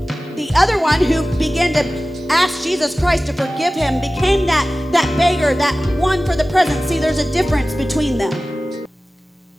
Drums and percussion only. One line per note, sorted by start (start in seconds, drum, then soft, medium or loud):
0.08 snare loud
0.08 closed hi-hat medium
0.50 kick medium
0.50 tambourine medium
0.50 shaker medium
0.91 kick loud
0.91 closed hi-hat medium
1.32 kick medium
1.32 tambourine soft
1.32 shaker soft
1.74 snare loud
1.74 closed hi-hat medium
2.14 tambourine medium
2.14 shaker soft
2.55 closed hi-hat medium
2.97 kick medium
2.97 tambourine soft
2.97 shaker soft
3.37 snare loud
3.37 closed hi-hat medium
3.79 tambourine medium
3.79 shaker soft
4.19 kick medium
4.19 closed hi-hat medium
4.60 closed hi-hat soft
4.60 tambourine soft
4.60 shaker soft
5.02 snare loud
5.02 closed hi-hat medium
5.43 tambourine medium
5.43 shaker soft
5.84 kick medium
5.84 closed hi-hat medium
6.25 kick medium
6.25 tambourine soft
6.25 shaker soft
6.66 snare loud
6.66 closed hi-hat medium
7.08 tambourine medium
7.08 shaker soft
7.48 kick medium
7.48 closed hi-hat medium
7.89 closed hi-hat soft
7.89 tambourine soft
7.89 shaker soft
8.31 snare loud
8.31 closed hi-hat medium
8.71 tambourine medium
8.71 shaker soft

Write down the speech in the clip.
the other one who began to asked Jesus Christ to forgive him, became that, that beggar, that one for the present. See, there's a difference between them.